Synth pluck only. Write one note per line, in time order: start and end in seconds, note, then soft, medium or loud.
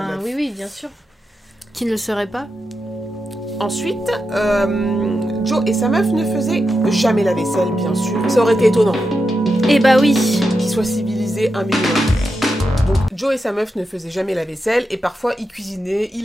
6.50 6.61 C#4 medium
6.84 6.95 F#3 medium
7.02 7.13 F#3 medium
7.37 7.48 C#4 medium
7.72 7.83 F#3 medium
7.89 8.00 F#3 medium
8.24 8.35 C#4 medium
8.59 8.70 F#3 medium
8.76 8.87 F#3 medium
9.11 9.22 C#4 medium
9.46 9.57 F#3 medium
9.63 9.74 F#3 medium
9.98 10.09 C#4 medium
10.33 10.44 F#3 medium
10.51 10.62 F#3 medium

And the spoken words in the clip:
Ben oui, oui, bien sûr. Qui ne le serait pas? Ensuite, euh, Joe et sa meuf ne faisaient jamais la vaisselle, bien sûr. Ça aurait été étonnant. Eh bah oui. qu'ils soient civilisés un minimum. Donc Joe et sa meuf ne faisaient jamais la vaisselle et parfois ils cuisinaient, ils